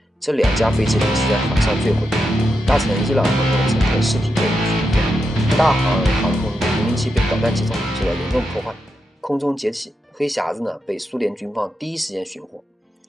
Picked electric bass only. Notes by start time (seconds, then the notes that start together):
0.45 D1
0.60 D1
0.88 D1
1.02 C2
1.44 D1
1.57 D1
1.72 D1
2.14 E1
2.27 D1
2.68 G1
2.83 D1
2.98 D1
3.26 C2
3.67 D1
3.81 D1
3.96 D1
4.40 A1
4.81 D1
4.93 D1
5.09 D1
5.36 D1
5.51 C2
5.92 D1
6.06 D1
6.20 D1
6.62 E1
6.75 D1
7.17 G1
7.33 D1
7.47 D1
7.75 C2
8.03 F1
8.31 D1
8.45 F1
8.60 D1
8.88 C2
9.01 D1
9.16 C2